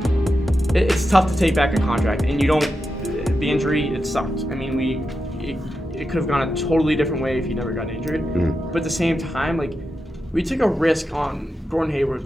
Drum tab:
HH |x-----------x-----------x--x--x--x--x-----------x-----------x-----------x---x---x---x-----------|x-----------x-----------x-----------x-----x-----x-----------x-----------x-----------x-----------|------------------------------------------------------------------------------------------------|------------------------------------------------------------------------------------------------|
CP |------------------------------------------------x-----------------------------------------------|------------------------------------------------x-----------------------------------------------|------------------------------------------------------------------------------------------------|------------------------------------------------------------------------------------------------|
BD |o-----------o-----------o-----------o-----------------------------------------------------------|o-----------o-----------o-----------o-----------------------------------------------o-----------|------------------------------------------------------------------------------------------------|------------------------------------------------------------------------------------------------|

HH |------------------------------------------------------------------------------------------------|------------------------------------------------------------------------------------------------|
CP |------------------------------------------------------------------------------------------------|------------------------------------------------------------------------------------------------|
BD |------------------------------------------------------------------------------------------------|------------------------------------------------------------------------------------------------|